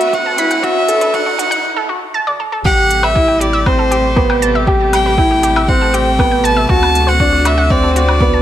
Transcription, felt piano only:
Already playing: F#4
0.38 E4
0.63 F#4
0.89 A4
2.65 G4
3.16 E4
3.66 C4
4.16 B3
4.67 G4
5.18 E4
5.69 C4
6.19 B3
6.70 F#4
7.21 D4
7.71 C4
8.21 B3

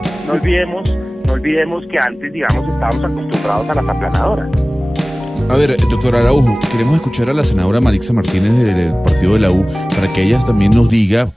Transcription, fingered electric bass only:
2.50 C2
3.57 muted fingered electric bass stroke
3.74 A#1
4.54 C2
5.39 G#1
5.80 G#1
6.21 A#1
8.92 A#1
9.08 C2
10.15 muted fingered electric bass stroke
10.32 A#1

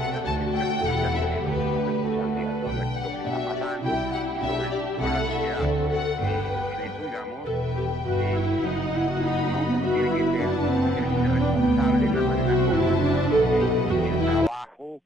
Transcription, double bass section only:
Already playing: C2
0.25 D2
0.84 E1
1.45 D2
2.66 B1
3.84 C2
4.42 B1
5.01 C2
5.60 D2
6.21 G1
7.45 E1
8.05 G1
8.64 F#1
9.82 G1
10.41 F#1
10.99 E1
11.57 D2
12.15 C2
12.74 F#1
13.32 B1
13.90 E1

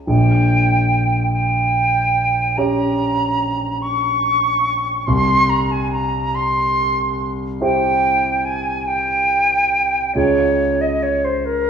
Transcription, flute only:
0.07 G5
1.33 G5
2.57 A#5
3.82 C#6
5.06 C6
5.49 A#5
5.71 G#5
5.92 A#5
6.35 C6
7.61 G5
8.45 G#5
8.87 G5
10.16 C#5
10.81 D#5
11.03 C#5
11.24 C5
11.45 A#4

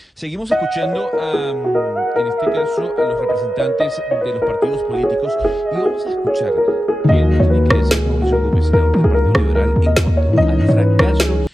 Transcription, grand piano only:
0.51 D#5
0.82 C#5
0.92 B4
1.13 A#4
1.33 G#4
1.64 F#4
1.75 A#4
2.16 A#4
2.47 G#4
2.57 A#4
2.77 G#4
2.98 A#4
3.29 D#5
3.59 C#5
3.80 D#5
4.11 C#5
4.21 B4
4.42 A#4
4.62 G#4
4.93 F#4
5.03 G#4
5.44 G#4
5.75 F#4
5.86 G#4
6.06 F#4
6.27 G#4
6.58 A#4
6.68 G#4
6.88 G#4
7.09 D#5
7.40 C#5
7.50 B4
7.70 A#4
7.91 G#4
8.22 F#4
8.32 A#4
8.73 A#4
9.04 G#4
9.14 A#4
9.35 G#4
9.55 A#4
9.86 D#5
10.17 C#5
10.37 D#5
10.68 C#5
10.79 B4
10.99 A#4
11.20 G#4

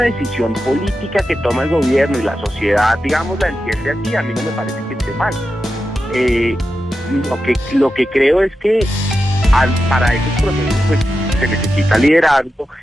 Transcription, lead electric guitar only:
Already playing: B4
0.55 B4
0.87 D5
1.18 E5
1.50 E5
3.42 G#4
3.75 E4
4.07 C#5
4.40 C#5
5.02 B4
5.36 A4
5.97 A4
6.93 B4
7.24 C5
9.11 G4 G5
9.43 E4 E5
10.05 D4 D5
10.37 F#4 F#5
10.67 E4 E5
11.29 D4 D5

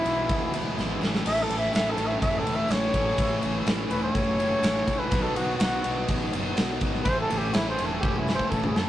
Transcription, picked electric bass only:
0.05 B1
0.30 D2
0.78 G#1
1.02 A1
1.26 A1
1.49 A1
1.73 A1
1.96 A1
2.22 F#1
2.45 E1
2.69 A1
2.94 A1
3.19 A1
3.40 A1
3.65 A1
3.90 E1
4.15 F#1
4.63 A1
4.87 C#2
5.12 B1
5.36 B1
5.61 B1
5.85 B1
6.09 A1
6.35 F#1
6.59 B1
6.82 G#1
7.06 A1
7.31 A1
7.56 A1
7.80 E1
8.03 F#1
8.52 A1
8.77 F#2

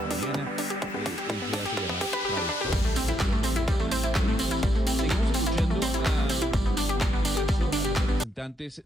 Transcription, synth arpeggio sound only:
0.10 D4
0.23 G4
0.34 G3
0.46 B3
0.58 D4
0.70 G4
0.82 G3
0.94 B3
1.06 D4
1.18 G4
1.30 G3
1.42 B3
1.53 D4
1.65 G4
1.77 G3
1.89 B3
2.01 G4
2.13 B4
2.25 G4
2.37 D4
2.49 D4
2.61 G4
2.72 G3
2.85 A3
2.96 C4
3.08 E4
3.20 G3
3.32 A3
3.44 C4
3.56 E4
3.68 G3
3.80 A3
3.91 C4
4.04 E4
4.15 G3
4.27 A3
4.39 C4
4.51 E4
4.63 G3
4.75 A3
4.87 C4
4.99 E4
5.11 G3
5.23 A3
5.34 C4
5.47 E4
5.58 G3
5.70 A3
5.82 C4
5.94 E4
6.06 G3
6.18 A3
6.30 C4
6.42 E4
6.53 G3
6.66 B3
6.77 D4
6.89 G4
7.01 G3
7.13 B3
7.25 D4
7.37 G4
7.49 G3
7.61 B3
7.72 D4
7.85 G4
7.96 G3
8.08 B3
8.20 D4

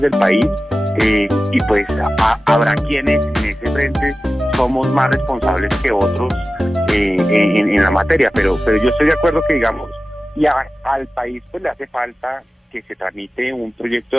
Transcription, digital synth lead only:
0.13 D5
0.72 E5
1.01 D5
1.31 D5
1.60 F#5
2.04 E5
2.48 D5
3.07 D5
3.95 G5
4.39 D#5
4.83 D5
5.42 D#5
5.72 D5
6.01 D5
6.30 F5
6.75 E5
7.19 D5
7.78 D5
8.36 D5

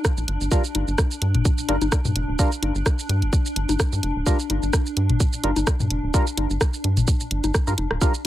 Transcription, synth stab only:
0.51 G3 D4 F4 A#4
1.69 G3 D4 F4 A#4
2.39 G3 D4 F4 A#4
4.26 G3 D4 F4 A#4
5.44 G3 D4 F4 A#4
6.14 G3 D4 F4 A#4
7.67 G3 D4 F4 A#4
8.01 G3 D4 F4 A#4

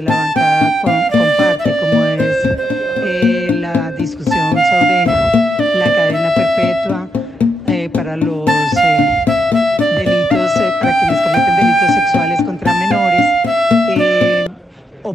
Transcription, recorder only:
0.09 A5
0.36 G5
0.86 F5
1.11 D5
1.59 E5
1.65 D5
2.18 C5
2.57 C5
4.31 A5
4.55 F5
5.07 E5
5.60 D5
6.13 E5
8.47 A5
8.76 F5
9.27 E5
9.54 E5
9.80 D5
10.05 D5
10.31 F5
10.35 E5
10.83 G5
11.09 E5
11.34 G5
12.66 A5
12.91 F5
13.46 E5
13.98 D5

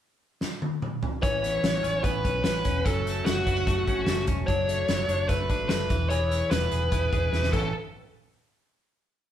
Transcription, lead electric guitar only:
1.23 C#5
2.04 B4
2.44 B4
2.85 A4
3.26 F#4
4.47 C#5
5.29 B4
5.70 B4
6.10 C#5
6.51 B4
7.53 A4

